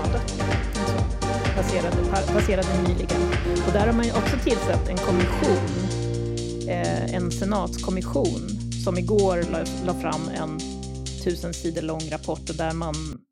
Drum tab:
CC |----------------|----------------|----------------|x---------------|
RD |--x---x---x---x-|--x---x---x---x-|--x---x---x---x-|----------------|
HH |xxoxxxoxxxoxxxox|xxoxxxoxxxoxxxox|xxoxxxoxxxoxxxox|xxoxxxoxxxoxxxox|
SH |xxxxxxxxxxxxxxxx|xxxxxxxxxxxxx-xx|xxxxxxxxxxxxxxxx|xxxxx-xxx-xxxxxx|
CP |---xx-------x---|----x-----x-x---|---xx-------x---|----------------|
BD |o---o---o---o---|o---o---o---o---|o---o---o---o---|----------------|

CC |----------------|----------------|----------------|
RD |----------------|----------------|----------------|
HH |xxoxxxoxxxoxxxox|xxoxxxoxxxoxxxox|xxoxxxoxxxoxxxox|
SH |xxxxxxxxxxxxxxxx|xxxxx-xxx-xxxxxx|xxxxxxxxxxxxxxxx|
CP |----------------|----------------|----------------|
BD |----------------|----------------|----------------|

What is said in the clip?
har dött, va? Inte så? passerade, passerade nyligen. Och där har man också tillsatt en kommission, eh, en senatskommission, som igår la, la fram en tusen sidor lång rapport och där man